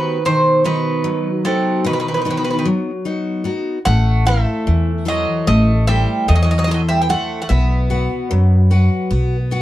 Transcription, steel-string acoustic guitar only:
Already playing: B3 F#4 G4
0.25 B2
0.64 B3 D#4 F#4
1.04 F#3
1.45 B3 D#4 F#4
1.85 B2
2.25 B3 D#4 F#4
2.65 F#3
3.05 B3 D#4 F#4
3.44 B3 D#4 F#4
3.86 A3
4.26 E4 A4 C5
4.67 E3
5.05 E4 A4 C5
5.47 A3
5.88 E4 A4 C5
6.28 E3
6.67 E4 A4 C5
7.09 E4 A4 C5
7.50 B3
7.90 F#4 B4 F#5
8.31 F#3
8.71 F#4 B4 F#5
9.11 B3
9.51 F#4 B4 F#5

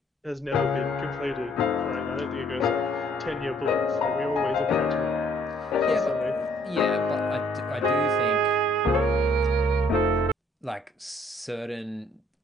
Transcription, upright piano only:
0.52 C#2 C#3 C#4 G#4 A#4 F5
1.56 F1 F2 D#4 A4 C5 F5
2.60 A#1 A#2 C#4 G#4 A#4 F5
3.65 C4 G#4 A#4 D#5
3.71 C#4
4.01 F5 A#5
4.36 D#5 G#5
4.54 C5 F5
4.69 D#2 D#3 C#4 G4 A#4 D#5
5.72 C#4 G4 A#4 D5
5.82 D#5
6.76 G#1 G#2 C4 F#4 G#4 D#5
7.81 C4 F#4 G#4 D#5
8.85 C#3 A#3 F4 G#4 C5
8.94 C#5
9.89 A3 D#4 F4 C5

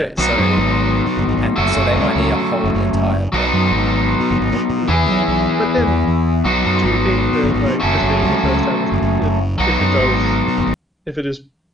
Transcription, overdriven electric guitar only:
0.18 F#3 B3 D#4 F#4
1.56 F#3 A3 C#4 F#4
3.32 F#3 B3 D#4 F#4
4.88 E3 B3 E4 G#4
6.44 F#3 B3 D#4 F#4
7.80 F#3 A3 C#4 F#4
9.58 F#3 B3 D#4 F#4

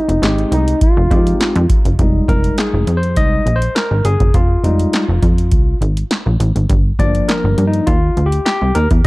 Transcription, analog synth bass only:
0.08 F1
0.22 G#1
0.52 C2
0.97 F1
1.11 F2
1.56 F2
1.85 F#1
1.99 F1
2.28 F1
2.74 F1
2.87 F2
3.17 C2
3.46 A#1
3.91 G#1
4.05 G1
4.20 F#1
4.34 F1
4.64 F1
5.08 F1
5.23 F2
5.52 C2
5.81 G#1
6.26 A#1
6.40 A1
6.56 G#1
6.70 G1
6.99 G1
7.44 G1
7.58 G2
7.87 D#2
8.17 D2
8.62 C2
8.76 D#2
8.91 E2

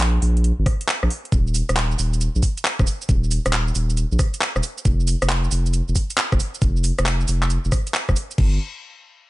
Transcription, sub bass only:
Already playing: A#1
0.22 A#1
0.59 G#1
1.03 A#1
1.32 D#1
1.69 D#1
1.99 D#1
2.35 A#1
2.79 D#1
3.09 D#1
3.46 D#1
3.75 D#1
4.12 A#1
4.56 D#1
4.85 F1
5.22 F1
5.52 F1
5.88 F1
6.32 F1
6.62 F1
6.99 F1
7.28 F1
7.65 F1
8.09 F1
8.38 G1

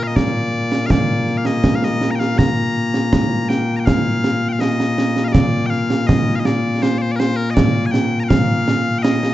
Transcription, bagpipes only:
Already playing: A#2 A#3
0.03 D#5 F5
0.16 D5
0.86 F5
0.91 D5
1.38 F5
1.46 D#5
1.75 F5
1.84 D#5
2.11 A#5
2.15 G5
2.19 F5
2.38 A#5
3.49 G5
3.76 G5 A#5
3.86 F5
4.49 F5 G5
4.61 D#5
5.24 D#5 F5
5.33 D5
5.66 F5 G5
6.07 D#5
6.35 F5
6.40 D#5
6.46 D5
6.82 C5
6.98 C5 D5
7.12 D5
7.16 A#4 C5
7.36 A#4
7.51 D#5
7.55 D5
7.86 G#5
7.91 G5
8.20 G5 A#5
8.29 F5
8.99 D#5 G5

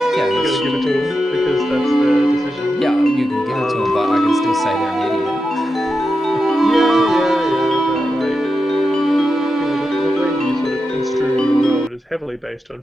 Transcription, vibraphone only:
0.13 G4
0.37 E4
0.62 C4
0.87 A4
1.10 F#4
1.35 F#4
1.60 C4
1.84 D4
2.58 F#4
2.82 D4
3.06 C4
3.30 A4
3.55 G4
3.79 G4
4.04 D4
4.29 E4
5.01 G4
5.26 E4
5.51 C4
5.75 A4
6.00 G4
6.24 G4
6.49 D4
6.74 E4
7.47 G4
7.71 E4
7.96 C4
8.21 A4
8.45 G4
8.70 G4
8.94 D4
9.19 E4
9.92 G4
10.16 E4
10.40 C4
10.65 A4
10.90 G4
11.14 G4
11.39 D4
11.63 E4

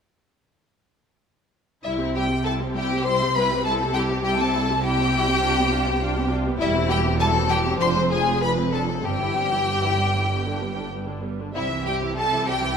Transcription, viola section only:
1.85 G3 E4
2.00 C4 G4
2.16 G3 E4
2.30 C4 G4
2.45 G3 E4
2.61 C4 G4
2.76 G3 E4
2.91 C4 G4
3.06 G3 E4
3.21 C4 G4
3.36 G3 E4
3.51 C4 G4
3.65 G3 E4
3.80 C4 G4
3.95 G3 E4
4.10 C4 G4
4.25 G3 E4
4.39 C4 G4
4.55 G3 E4
4.70 C4 G4
4.84 G3 E4
4.99 C4 G4
5.14 G3 E4
5.28 C4 G4
5.43 D4 F4
5.58 B3 G4
5.72 D4 F4
5.87 B3 G4
6.02 D4 F4
6.16 B3 G4
6.31 D4 F4
6.46 B3 G4
6.61 G3 E4
6.76 C4 G4
6.90 G3 E4
7.04 C4 G4
7.20 G3 E4
7.34 C4 G4
7.50 G3 E4
7.65 C4 G4
7.80 F3 D4
7.95 G#3 C4
8.11 F3 D4
8.27 G#3 C4
8.42 F3 D4
8.57 G#3 C4
8.72 F3 D4
8.88 G#3 C4
9.04 G3 C4
9.21 E3 E4
9.36 G3 C4
9.52 E3 E4
9.68 G3 C4
9.83 E3 E4
9.99 G3 C4
10.15 E3 E4
10.30 G3 B3
10.46 D3 D4
10.62 G3 B3
10.77 D3 D4
10.93 G3 B3
11.08 D3 D4
11.23 G3 B3
11.39 D3 D4
11.54 G3 C4
11.71 E3 E4
11.87 G3 C4
12.02 E3 E4
12.17 G3 C4
12.32 E3 E4
12.47 G3 C4
12.63 E3 E4

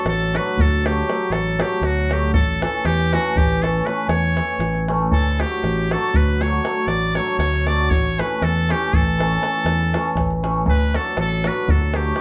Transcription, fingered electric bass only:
0.05 A1
0.57 D2
1.30 A1
1.81 D2
2.33 A1
2.85 E2
3.36 A1
4.08 E2
4.59 A1
5.11 D2
5.64 A1
6.15 D2
6.87 A1
7.39 D2
7.90 A1
8.42 E2
8.93 A1
9.64 E2
10.15 A1
10.66 D2
11.17 A1
11.68 D2

